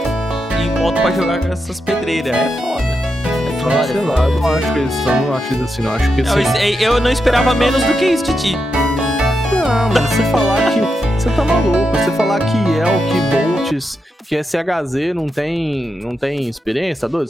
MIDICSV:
0, 0, Header, 1, 6, 480
1, 0, Start_track
1, 0, Key_signature, 3, "major"
1, 0, Tempo, 457666
1, 47, Time_signature, 3, 2, 24, 8
1, 14379, End_track
2, 0, Start_track
2, 0, Title_t, "Fiddle"
2, 0, Program_c, 0, 110
2, 46, Note_on_c, 0, 69, 84
2, 1006, Note_off_c, 0, 69, 0
2, 2444, Note_on_c, 0, 80, 91
2, 2705, Note_on_c, 0, 78, 94
2, 2721, Note_off_c, 0, 80, 0
2, 2920, Note_on_c, 0, 76, 96
2, 2935, Note_off_c, 0, 78, 0
2, 3181, Note_on_c, 0, 73, 90
2, 3197, Note_off_c, 0, 76, 0
2, 3407, Note_on_c, 0, 71, 91
2, 3423, Note_off_c, 0, 73, 0
2, 3668, Note_on_c, 0, 69, 103
2, 3684, Note_off_c, 0, 71, 0
2, 3891, Note_on_c, 0, 68, 83
2, 3906, Note_off_c, 0, 69, 0
2, 4154, Note_on_c, 0, 69, 94
2, 4170, Note_off_c, 0, 68, 0
2, 4370, Note_on_c, 0, 71, 89
2, 4386, Note_off_c, 0, 69, 0
2, 4631, Note_off_c, 0, 71, 0
2, 4639, Note_on_c, 0, 70, 89
2, 4847, Note_on_c, 0, 69, 82
2, 4862, Note_off_c, 0, 70, 0
2, 5105, Note_off_c, 0, 69, 0
2, 5111, Note_on_c, 0, 68, 101
2, 5323, Note_on_c, 0, 66, 85
2, 5338, Note_off_c, 0, 68, 0
2, 5579, Note_off_c, 0, 66, 0
2, 5585, Note_on_c, 0, 68, 88
2, 5805, Note_on_c, 0, 69, 82
2, 5821, Note_off_c, 0, 68, 0
2, 6062, Note_off_c, 0, 69, 0
2, 6068, Note_on_c, 0, 68, 80
2, 6287, Note_on_c, 0, 66, 77
2, 6303, Note_off_c, 0, 68, 0
2, 6543, Note_off_c, 0, 66, 0
2, 6550, Note_on_c, 0, 64, 91
2, 6768, Note_on_c, 0, 66, 81
2, 6784, Note_off_c, 0, 64, 0
2, 7021, Note_off_c, 0, 66, 0
2, 7028, Note_on_c, 0, 68, 97
2, 7248, Note_on_c, 0, 69, 81
2, 7263, Note_off_c, 0, 68, 0
2, 7505, Note_on_c, 0, 71, 90
2, 7521, Note_off_c, 0, 69, 0
2, 7729, Note_on_c, 0, 73, 90
2, 7744, Note_off_c, 0, 71, 0
2, 7979, Note_off_c, 0, 73, 0
2, 7985, Note_on_c, 0, 73, 112
2, 8640, Note_off_c, 0, 73, 0
2, 9166, Note_on_c, 0, 83, 98
2, 9410, Note_off_c, 0, 83, 0
2, 9424, Note_on_c, 0, 80, 100
2, 9640, Note_on_c, 0, 81, 102
2, 9656, Note_off_c, 0, 80, 0
2, 9904, Note_on_c, 0, 80, 101
2, 9919, Note_off_c, 0, 81, 0
2, 10123, Note_on_c, 0, 78, 90
2, 10139, Note_off_c, 0, 80, 0
2, 10379, Note_off_c, 0, 78, 0
2, 10385, Note_on_c, 0, 77, 94
2, 10600, Note_on_c, 0, 76, 101
2, 10616, Note_off_c, 0, 77, 0
2, 10862, Note_off_c, 0, 76, 0
2, 10868, Note_on_c, 0, 74, 92
2, 11079, Note_on_c, 0, 73, 87
2, 11095, Note_off_c, 0, 74, 0
2, 11341, Note_off_c, 0, 73, 0
2, 11348, Note_on_c, 0, 71, 91
2, 11561, Note_on_c, 0, 69, 88
2, 11576, Note_off_c, 0, 71, 0
2, 12522, Note_off_c, 0, 69, 0
2, 13491, Note_on_c, 0, 71, 84
2, 13748, Note_on_c, 0, 68, 97
2, 13764, Note_off_c, 0, 71, 0
2, 13970, Note_on_c, 0, 69, 81
2, 13986, Note_off_c, 0, 68, 0
2, 14233, Note_on_c, 0, 71, 85
2, 14249, Note_off_c, 0, 69, 0
2, 14379, Note_off_c, 0, 71, 0
2, 14379, End_track
3, 0, Start_track
3, 0, Title_t, "Mandolin"
3, 0, Program_c, 1, 25
3, 523, Note_on_c, 1, 57, 82
3, 530, Note_on_c, 1, 64, 90
3, 530, Note_on_c, 1, 73, 90
3, 536, Note_on_c, 1, 81, 83
3, 629, Note_off_c, 1, 57, 0
3, 632, Note_off_c, 1, 64, 0
3, 632, Note_off_c, 1, 73, 0
3, 635, Note_off_c, 1, 81, 0
3, 999, Note_on_c, 1, 57, 101
3, 1003, Note_on_c, 1, 64, 97
3, 1007, Note_on_c, 1, 73, 101
3, 1010, Note_on_c, 1, 81, 111
3, 1107, Note_off_c, 1, 57, 0
3, 1109, Note_off_c, 1, 64, 0
3, 1111, Note_off_c, 1, 73, 0
3, 1112, Note_off_c, 1, 81, 0
3, 1958, Note_on_c, 1, 59, 86
3, 1961, Note_on_c, 1, 64, 85
3, 1965, Note_on_c, 1, 71, 92
3, 1969, Note_on_c, 1, 80, 91
3, 2066, Note_off_c, 1, 59, 0
3, 2067, Note_off_c, 1, 64, 0
3, 2069, Note_off_c, 1, 71, 0
3, 2071, Note_off_c, 1, 80, 0
3, 2436, Note_on_c, 1, 59, 97
3, 2440, Note_on_c, 1, 64, 105
3, 2446, Note_on_c, 1, 71, 101
3, 2447, Note_on_c, 1, 80, 111
3, 2545, Note_off_c, 1, 59, 0
3, 2547, Note_off_c, 1, 64, 0
3, 2550, Note_off_c, 1, 71, 0
3, 2550, Note_off_c, 1, 80, 0
3, 3397, Note_on_c, 1, 59, 78
3, 3400, Note_on_c, 1, 64, 83
3, 3403, Note_on_c, 1, 71, 91
3, 3408, Note_on_c, 1, 80, 93
3, 3505, Note_off_c, 1, 59, 0
3, 3506, Note_off_c, 1, 64, 0
3, 3508, Note_off_c, 1, 71, 0
3, 3511, Note_off_c, 1, 80, 0
3, 3874, Note_on_c, 1, 59, 92
3, 3879, Note_on_c, 1, 64, 105
3, 3883, Note_on_c, 1, 71, 90
3, 3884, Note_on_c, 1, 80, 112
3, 3983, Note_off_c, 1, 59, 0
3, 3986, Note_off_c, 1, 64, 0
3, 3988, Note_off_c, 1, 71, 0
3, 3988, Note_off_c, 1, 80, 0
3, 4838, Note_on_c, 1, 57, 88
3, 4841, Note_on_c, 1, 66, 98
3, 4844, Note_on_c, 1, 74, 96
3, 4848, Note_on_c, 1, 81, 88
3, 4945, Note_off_c, 1, 57, 0
3, 4946, Note_off_c, 1, 66, 0
3, 4948, Note_off_c, 1, 74, 0
3, 4950, Note_off_c, 1, 81, 0
3, 5314, Note_on_c, 1, 57, 97
3, 5319, Note_on_c, 1, 66, 98
3, 5321, Note_on_c, 1, 74, 99
3, 5327, Note_on_c, 1, 81, 111
3, 5423, Note_off_c, 1, 57, 0
3, 5425, Note_off_c, 1, 66, 0
3, 5426, Note_off_c, 1, 74, 0
3, 5429, Note_off_c, 1, 81, 0
3, 6275, Note_on_c, 1, 57, 75
3, 6278, Note_on_c, 1, 66, 85
3, 6281, Note_on_c, 1, 74, 92
3, 6283, Note_on_c, 1, 81, 94
3, 6383, Note_off_c, 1, 57, 0
3, 6384, Note_off_c, 1, 66, 0
3, 6386, Note_off_c, 1, 74, 0
3, 6387, Note_off_c, 1, 81, 0
3, 6753, Note_on_c, 1, 57, 91
3, 6757, Note_on_c, 1, 66, 96
3, 6761, Note_on_c, 1, 74, 100
3, 6764, Note_on_c, 1, 81, 106
3, 6862, Note_off_c, 1, 57, 0
3, 6864, Note_off_c, 1, 66, 0
3, 6866, Note_off_c, 1, 74, 0
3, 6867, Note_off_c, 1, 81, 0
3, 7710, Note_on_c, 1, 57, 86
3, 7715, Note_on_c, 1, 64, 87
3, 7718, Note_on_c, 1, 73, 84
3, 7721, Note_on_c, 1, 79, 94
3, 7820, Note_off_c, 1, 57, 0
3, 7822, Note_off_c, 1, 64, 0
3, 7824, Note_off_c, 1, 73, 0
3, 7826, Note_off_c, 1, 79, 0
3, 8192, Note_on_c, 1, 57, 92
3, 8196, Note_on_c, 1, 64, 107
3, 8198, Note_on_c, 1, 73, 94
3, 8202, Note_on_c, 1, 79, 99
3, 8301, Note_off_c, 1, 57, 0
3, 8303, Note_off_c, 1, 64, 0
3, 8304, Note_off_c, 1, 73, 0
3, 8306, Note_off_c, 1, 79, 0
3, 9154, Note_on_c, 1, 57, 84
3, 9159, Note_on_c, 1, 66, 83
3, 9161, Note_on_c, 1, 74, 86
3, 9163, Note_on_c, 1, 81, 90
3, 9261, Note_off_c, 1, 57, 0
3, 9264, Note_off_c, 1, 66, 0
3, 9265, Note_off_c, 1, 74, 0
3, 9266, Note_off_c, 1, 81, 0
3, 9632, Note_on_c, 1, 57, 91
3, 9635, Note_on_c, 1, 66, 100
3, 9640, Note_on_c, 1, 74, 99
3, 9643, Note_on_c, 1, 81, 115
3, 9741, Note_off_c, 1, 57, 0
3, 9742, Note_off_c, 1, 66, 0
3, 9744, Note_off_c, 1, 74, 0
3, 9746, Note_off_c, 1, 81, 0
3, 10593, Note_on_c, 1, 57, 97
3, 10598, Note_on_c, 1, 64, 90
3, 10602, Note_on_c, 1, 73, 88
3, 10602, Note_on_c, 1, 81, 102
3, 10701, Note_off_c, 1, 57, 0
3, 10704, Note_off_c, 1, 64, 0
3, 10705, Note_off_c, 1, 73, 0
3, 10705, Note_off_c, 1, 81, 0
3, 11075, Note_on_c, 1, 57, 95
3, 11076, Note_on_c, 1, 64, 107
3, 11080, Note_on_c, 1, 73, 119
3, 11083, Note_on_c, 1, 81, 106
3, 11182, Note_off_c, 1, 57, 0
3, 11183, Note_off_c, 1, 64, 0
3, 11185, Note_off_c, 1, 73, 0
3, 11186, Note_off_c, 1, 81, 0
3, 12036, Note_on_c, 1, 57, 82
3, 12039, Note_on_c, 1, 64, 94
3, 12041, Note_on_c, 1, 73, 96
3, 12044, Note_on_c, 1, 81, 89
3, 12143, Note_off_c, 1, 57, 0
3, 12145, Note_off_c, 1, 64, 0
3, 12146, Note_off_c, 1, 73, 0
3, 12147, Note_off_c, 1, 81, 0
3, 12519, Note_on_c, 1, 57, 93
3, 12522, Note_on_c, 1, 64, 98
3, 12526, Note_on_c, 1, 73, 113
3, 12528, Note_on_c, 1, 81, 112
3, 12625, Note_off_c, 1, 57, 0
3, 12626, Note_off_c, 1, 64, 0
3, 12628, Note_off_c, 1, 73, 0
3, 12629, Note_off_c, 1, 81, 0
3, 13473, Note_on_c, 1, 57, 82
3, 13477, Note_on_c, 1, 64, 83
3, 13479, Note_on_c, 1, 73, 84
3, 13484, Note_on_c, 1, 81, 98
3, 13582, Note_off_c, 1, 57, 0
3, 13585, Note_off_c, 1, 64, 0
3, 13586, Note_off_c, 1, 73, 0
3, 13588, Note_off_c, 1, 81, 0
3, 13954, Note_on_c, 1, 57, 86
3, 13957, Note_on_c, 1, 64, 95
3, 13961, Note_on_c, 1, 73, 92
3, 13964, Note_on_c, 1, 81, 92
3, 14064, Note_off_c, 1, 57, 0
3, 14065, Note_off_c, 1, 64, 0
3, 14067, Note_off_c, 1, 73, 0
3, 14068, Note_off_c, 1, 81, 0
3, 14379, End_track
4, 0, Start_track
4, 0, Title_t, "Five-string banjo"
4, 0, Program_c, 2, 105
4, 55, Note_on_c, 2, 64, 63
4, 320, Note_on_c, 2, 61, 61
4, 531, Note_on_c, 2, 57, 55
4, 742, Note_off_c, 2, 64, 0
4, 797, Note_on_c, 2, 64, 64
4, 968, Note_off_c, 2, 61, 0
4, 1008, Note_on_c, 2, 61, 67
4, 1220, Note_off_c, 2, 57, 0
4, 1274, Note_on_c, 2, 69, 60
4, 1447, Note_off_c, 2, 64, 0
4, 1487, Note_off_c, 2, 61, 0
4, 1489, Note_off_c, 2, 69, 0
4, 7242, Note_on_c, 2, 64, 64
4, 7721, Note_on_c, 2, 69, 54
4, 7933, Note_off_c, 2, 64, 0
4, 7985, Note_on_c, 2, 57, 74
4, 8195, Note_off_c, 2, 69, 0
4, 8199, Note_on_c, 2, 69, 68
4, 8468, Note_on_c, 2, 64, 57
4, 8683, Note_off_c, 2, 64, 0
4, 8687, Note_on_c, 2, 66, 61
4, 8947, Note_off_c, 2, 57, 0
4, 8951, Note_on_c, 2, 57, 62
4, 9161, Note_off_c, 2, 69, 0
4, 9165, Note_on_c, 2, 69, 60
4, 9375, Note_off_c, 2, 66, 0
4, 9421, Note_off_c, 2, 57, 0
4, 9425, Note_on_c, 2, 57, 76
4, 9639, Note_off_c, 2, 69, 0
4, 9644, Note_on_c, 2, 69, 69
4, 9910, Note_on_c, 2, 66, 61
4, 10124, Note_off_c, 2, 66, 0
4, 10128, Note_on_c, 2, 64, 64
4, 10387, Note_off_c, 2, 57, 0
4, 10391, Note_on_c, 2, 57, 65
4, 10603, Note_off_c, 2, 69, 0
4, 10607, Note_on_c, 2, 69, 61
4, 10870, Note_off_c, 2, 57, 0
4, 10874, Note_on_c, 2, 57, 78
4, 11090, Note_off_c, 2, 64, 0
4, 11094, Note_on_c, 2, 64, 65
4, 11348, Note_off_c, 2, 57, 0
4, 11352, Note_on_c, 2, 57, 59
4, 11567, Note_on_c, 2, 52, 67
4, 11825, Note_off_c, 2, 64, 0
4, 11830, Note_on_c, 2, 64, 57
4, 12034, Note_off_c, 2, 52, 0
4, 12046, Note_on_c, 2, 52, 58
4, 12076, Note_off_c, 2, 69, 0
4, 12297, Note_off_c, 2, 64, 0
4, 12309, Note_on_c, 2, 64, 67
4, 12530, Note_on_c, 2, 61, 66
4, 12736, Note_off_c, 2, 52, 0
4, 12791, Note_on_c, 2, 69, 61
4, 12820, Note_off_c, 2, 57, 0
4, 12962, Note_off_c, 2, 64, 0
4, 13006, Note_off_c, 2, 69, 0
4, 13007, Note_off_c, 2, 61, 0
4, 13011, Note_on_c, 2, 64, 64
4, 13273, Note_on_c, 2, 61, 55
4, 13486, Note_on_c, 2, 69, 54
4, 13700, Note_off_c, 2, 64, 0
4, 13737, Note_off_c, 2, 61, 0
4, 13749, Note_on_c, 2, 61, 63
4, 13966, Note_on_c, 2, 64, 61
4, 14178, Note_off_c, 2, 69, 0
4, 14219, Note_off_c, 2, 61, 0
4, 14231, Note_on_c, 2, 61, 60
4, 14379, Note_off_c, 2, 61, 0
4, 14379, Note_off_c, 2, 64, 0
4, 14379, End_track
5, 0, Start_track
5, 0, Title_t, "Steel-string acoustic guitar"
5, 0, Program_c, 3, 25
5, 49, Note_on_c, 3, 45, 103
5, 526, Note_on_c, 3, 52, 87
5, 533, Note_on_c, 3, 57, 103
5, 542, Note_on_c, 3, 61, 99
5, 548, Note_on_c, 3, 64, 99
5, 779, Note_off_c, 3, 52, 0
5, 779, Note_off_c, 3, 64, 0
5, 783, Note_off_c, 3, 57, 0
5, 787, Note_off_c, 3, 61, 0
5, 792, Note_on_c, 3, 64, 59
5, 813, Note_on_c, 3, 61, 49
5, 965, Note_off_c, 3, 45, 0
5, 999, Note_off_c, 3, 64, 0
5, 1008, Note_on_c, 3, 52, 74
5, 1009, Note_off_c, 3, 61, 0
5, 1016, Note_on_c, 3, 57, 79
5, 1023, Note_on_c, 3, 61, 85
5, 1028, Note_on_c, 3, 64, 88
5, 1256, Note_off_c, 3, 64, 0
5, 1260, Note_off_c, 3, 52, 0
5, 1265, Note_off_c, 3, 57, 0
5, 1268, Note_off_c, 3, 61, 0
5, 1269, Note_on_c, 3, 64, 54
5, 1290, Note_on_c, 3, 61, 44
5, 1477, Note_off_c, 3, 64, 0
5, 1488, Note_off_c, 3, 61, 0
5, 1491, Note_on_c, 3, 40, 94
5, 1959, Note_on_c, 3, 52, 96
5, 1969, Note_on_c, 3, 56, 98
5, 1974, Note_on_c, 3, 59, 97
5, 1982, Note_on_c, 3, 64, 105
5, 2210, Note_off_c, 3, 64, 0
5, 2216, Note_off_c, 3, 52, 0
5, 2220, Note_off_c, 3, 56, 0
5, 2222, Note_on_c, 3, 64, 54
5, 2223, Note_off_c, 3, 59, 0
5, 2245, Note_on_c, 3, 59, 54
5, 2405, Note_off_c, 3, 40, 0
5, 2434, Note_off_c, 3, 64, 0
5, 2441, Note_on_c, 3, 52, 74
5, 2445, Note_off_c, 3, 59, 0
5, 2449, Note_on_c, 3, 56, 84
5, 2457, Note_on_c, 3, 59, 89
5, 2463, Note_on_c, 3, 64, 94
5, 2693, Note_off_c, 3, 64, 0
5, 2696, Note_off_c, 3, 52, 0
5, 2700, Note_off_c, 3, 56, 0
5, 2704, Note_off_c, 3, 59, 0
5, 2705, Note_on_c, 3, 64, 58
5, 2724, Note_on_c, 3, 59, 41
5, 2915, Note_off_c, 3, 64, 0
5, 2924, Note_off_c, 3, 59, 0
5, 2929, Note_on_c, 3, 47, 92
5, 3401, Note_on_c, 3, 52, 87
5, 3410, Note_on_c, 3, 56, 94
5, 3418, Note_on_c, 3, 59, 97
5, 3423, Note_on_c, 3, 64, 101
5, 3649, Note_off_c, 3, 64, 0
5, 3656, Note_off_c, 3, 52, 0
5, 3661, Note_off_c, 3, 56, 0
5, 3662, Note_on_c, 3, 64, 62
5, 3665, Note_off_c, 3, 59, 0
5, 3684, Note_on_c, 3, 59, 50
5, 3844, Note_off_c, 3, 47, 0
5, 3873, Note_off_c, 3, 64, 0
5, 3884, Note_off_c, 3, 59, 0
5, 3884, Note_on_c, 3, 52, 77
5, 3892, Note_on_c, 3, 56, 84
5, 3900, Note_on_c, 3, 59, 88
5, 3905, Note_on_c, 3, 64, 87
5, 4343, Note_off_c, 3, 52, 0
5, 4347, Note_off_c, 3, 56, 0
5, 4351, Note_off_c, 3, 59, 0
5, 4353, Note_off_c, 3, 64, 0
5, 4368, Note_on_c, 3, 50, 99
5, 4829, Note_off_c, 3, 50, 0
5, 4842, Note_on_c, 3, 50, 93
5, 4850, Note_on_c, 3, 57, 94
5, 4857, Note_on_c, 3, 62, 93
5, 4863, Note_on_c, 3, 66, 105
5, 5094, Note_off_c, 3, 66, 0
5, 5096, Note_off_c, 3, 50, 0
5, 5100, Note_off_c, 3, 57, 0
5, 5104, Note_off_c, 3, 62, 0
5, 5107, Note_on_c, 3, 66, 59
5, 5127, Note_on_c, 3, 62, 48
5, 5315, Note_off_c, 3, 66, 0
5, 5320, Note_on_c, 3, 50, 91
5, 5325, Note_off_c, 3, 62, 0
5, 5331, Note_on_c, 3, 57, 73
5, 5338, Note_on_c, 3, 62, 85
5, 5342, Note_on_c, 3, 66, 84
5, 5575, Note_off_c, 3, 50, 0
5, 5576, Note_off_c, 3, 66, 0
5, 5580, Note_off_c, 3, 57, 0
5, 5584, Note_off_c, 3, 62, 0
5, 5588, Note_on_c, 3, 66, 51
5, 5609, Note_on_c, 3, 62, 44
5, 5796, Note_off_c, 3, 66, 0
5, 5806, Note_off_c, 3, 62, 0
5, 5806, Note_on_c, 3, 45, 96
5, 6284, Note_off_c, 3, 45, 0
5, 6288, Note_on_c, 3, 49, 98
5, 6744, Note_off_c, 3, 49, 0
5, 6765, Note_on_c, 3, 44, 75
5, 7222, Note_off_c, 3, 44, 0
5, 7247, Note_on_c, 3, 45, 94
5, 7718, Note_on_c, 3, 52, 86
5, 7728, Note_on_c, 3, 55, 90
5, 7735, Note_on_c, 3, 61, 102
5, 7741, Note_on_c, 3, 64, 99
5, 7970, Note_off_c, 3, 64, 0
5, 7974, Note_off_c, 3, 52, 0
5, 7978, Note_off_c, 3, 55, 0
5, 7982, Note_off_c, 3, 61, 0
5, 7983, Note_on_c, 3, 64, 57
5, 8002, Note_on_c, 3, 61, 44
5, 8161, Note_off_c, 3, 45, 0
5, 8192, Note_off_c, 3, 64, 0
5, 8197, Note_on_c, 3, 52, 86
5, 8202, Note_off_c, 3, 61, 0
5, 8208, Note_on_c, 3, 55, 76
5, 8215, Note_on_c, 3, 61, 91
5, 8222, Note_on_c, 3, 64, 84
5, 8447, Note_off_c, 3, 64, 0
5, 8453, Note_off_c, 3, 52, 0
5, 8458, Note_off_c, 3, 55, 0
5, 8460, Note_on_c, 3, 64, 56
5, 8462, Note_off_c, 3, 61, 0
5, 8482, Note_on_c, 3, 61, 43
5, 8671, Note_off_c, 3, 64, 0
5, 8681, Note_on_c, 3, 50, 103
5, 8682, Note_off_c, 3, 61, 0
5, 9160, Note_on_c, 3, 49, 96
5, 9598, Note_off_c, 3, 50, 0
5, 9619, Note_off_c, 3, 49, 0
5, 9643, Note_on_c, 3, 47, 87
5, 10101, Note_off_c, 3, 47, 0
5, 10121, Note_on_c, 3, 45, 94
5, 10595, Note_on_c, 3, 52, 98
5, 10606, Note_on_c, 3, 57, 99
5, 10609, Note_on_c, 3, 61, 111
5, 10617, Note_on_c, 3, 64, 114
5, 10850, Note_off_c, 3, 64, 0
5, 10852, Note_off_c, 3, 52, 0
5, 10857, Note_off_c, 3, 57, 0
5, 10859, Note_off_c, 3, 61, 0
5, 10863, Note_on_c, 3, 64, 64
5, 10884, Note_on_c, 3, 61, 48
5, 11038, Note_off_c, 3, 45, 0
5, 11072, Note_off_c, 3, 64, 0
5, 11078, Note_on_c, 3, 52, 82
5, 11083, Note_off_c, 3, 61, 0
5, 11089, Note_on_c, 3, 57, 82
5, 11094, Note_on_c, 3, 61, 88
5, 11102, Note_on_c, 3, 64, 98
5, 11332, Note_off_c, 3, 64, 0
5, 11333, Note_off_c, 3, 52, 0
5, 11339, Note_off_c, 3, 57, 0
5, 11341, Note_off_c, 3, 61, 0
5, 11345, Note_on_c, 3, 64, 59
5, 11367, Note_on_c, 3, 61, 44
5, 11553, Note_off_c, 3, 64, 0
5, 11564, Note_off_c, 3, 61, 0
5, 11566, Note_on_c, 3, 45, 99
5, 12039, Note_on_c, 3, 52, 100
5, 12049, Note_on_c, 3, 57, 96
5, 12055, Note_on_c, 3, 61, 105
5, 12061, Note_on_c, 3, 64, 102
5, 12294, Note_off_c, 3, 52, 0
5, 12294, Note_off_c, 3, 64, 0
5, 12299, Note_off_c, 3, 57, 0
5, 12302, Note_off_c, 3, 61, 0
5, 12307, Note_on_c, 3, 64, 62
5, 12328, Note_on_c, 3, 61, 53
5, 12482, Note_off_c, 3, 45, 0
5, 12514, Note_off_c, 3, 64, 0
5, 12524, Note_on_c, 3, 52, 80
5, 12525, Note_off_c, 3, 61, 0
5, 12532, Note_on_c, 3, 57, 82
5, 12540, Note_on_c, 3, 61, 85
5, 12548, Note_on_c, 3, 64, 86
5, 12983, Note_off_c, 3, 52, 0
5, 12986, Note_off_c, 3, 57, 0
5, 12990, Note_off_c, 3, 61, 0
5, 12994, Note_off_c, 3, 64, 0
5, 13012, Note_on_c, 3, 45, 95
5, 13482, Note_on_c, 3, 52, 89
5, 13491, Note_on_c, 3, 57, 94
5, 13497, Note_on_c, 3, 61, 98
5, 13503, Note_on_c, 3, 64, 97
5, 13734, Note_off_c, 3, 64, 0
5, 13737, Note_off_c, 3, 52, 0
5, 13741, Note_off_c, 3, 57, 0
5, 13744, Note_off_c, 3, 61, 0
5, 13746, Note_on_c, 3, 64, 59
5, 13768, Note_on_c, 3, 61, 47
5, 13926, Note_off_c, 3, 45, 0
5, 13956, Note_off_c, 3, 64, 0
5, 13962, Note_on_c, 3, 52, 83
5, 13967, Note_off_c, 3, 61, 0
5, 13971, Note_on_c, 3, 57, 72
5, 13979, Note_on_c, 3, 61, 79
5, 13984, Note_on_c, 3, 64, 90
5, 14209, Note_off_c, 3, 64, 0
5, 14218, Note_off_c, 3, 52, 0
5, 14222, Note_off_c, 3, 57, 0
5, 14222, Note_on_c, 3, 64, 52
5, 14226, Note_off_c, 3, 61, 0
5, 14245, Note_on_c, 3, 61, 42
5, 14379, Note_off_c, 3, 61, 0
5, 14379, Note_off_c, 3, 64, 0
5, 14379, End_track
6, 0, Start_track
6, 0, Title_t, "Upright bass"
6, 0, Program_c, 4, 32
6, 45, Note_on_c, 4, 33, 94
6, 375, Note_off_c, 4, 33, 0
6, 528, Note_on_c, 4, 32, 89
6, 935, Note_off_c, 4, 32, 0
6, 1001, Note_on_c, 4, 30, 79
6, 1412, Note_off_c, 4, 30, 0
6, 1482, Note_on_c, 4, 40, 100
6, 2470, Note_off_c, 4, 40, 0
6, 2920, Note_on_c, 4, 35, 90
6, 3908, Note_off_c, 4, 35, 0
6, 4359, Note_on_c, 4, 38, 97
6, 5347, Note_off_c, 4, 38, 0
6, 5800, Note_on_c, 4, 33, 84
6, 6130, Note_off_c, 4, 33, 0
6, 6277, Note_on_c, 4, 37, 92
6, 6688, Note_off_c, 4, 37, 0
6, 6758, Note_on_c, 4, 35, 83
6, 7168, Note_off_c, 4, 35, 0
6, 7238, Note_on_c, 4, 33, 96
6, 8226, Note_off_c, 4, 33, 0
6, 8681, Note_on_c, 4, 38, 100
6, 9010, Note_off_c, 4, 38, 0
6, 9155, Note_on_c, 4, 37, 88
6, 9566, Note_off_c, 4, 37, 0
6, 9641, Note_on_c, 4, 35, 82
6, 10049, Note_off_c, 4, 35, 0
6, 10120, Note_on_c, 4, 33, 99
6, 11108, Note_off_c, 4, 33, 0
6, 11556, Note_on_c, 4, 33, 102
6, 12546, Note_off_c, 4, 33, 0
6, 13000, Note_on_c, 4, 33, 89
6, 13990, Note_off_c, 4, 33, 0
6, 14379, End_track
0, 0, End_of_file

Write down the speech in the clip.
E boto pra jogar com essas pedreiras. É foda. É foda, Sei é lá, foda. eu não acho isso, eu não acho isso assim, não. Acho que Eu, assim. eu não esperava menos do que isso de ti. Não, mano, você falar que. Você tá maluco. Você falar que El, que Bolts, que SHZ não tem, não tem experiência, tá doido?